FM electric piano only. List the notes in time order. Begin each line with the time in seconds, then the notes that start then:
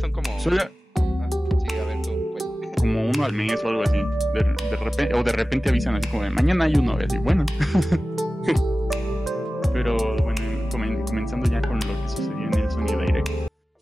Already playing: C#3 G3 B3 A4
0.96 E3 G3 C4 F#4
1.32 G4
1.68 A4
2.40 G4
3.49 D5
3.85 D3 F#3 A3 D5
4.57 B4
5.67 D3 F#3 A3
6.74 B2 C3 G3 F#4
7.10 G4
8.18 A4
8.54 G4
8.90 D5
9.26 C5
9.62 C#3 G3 B3 C#5
12.17 E3 G3 C4
12.52 C5
12.81 G#4
12.88 A4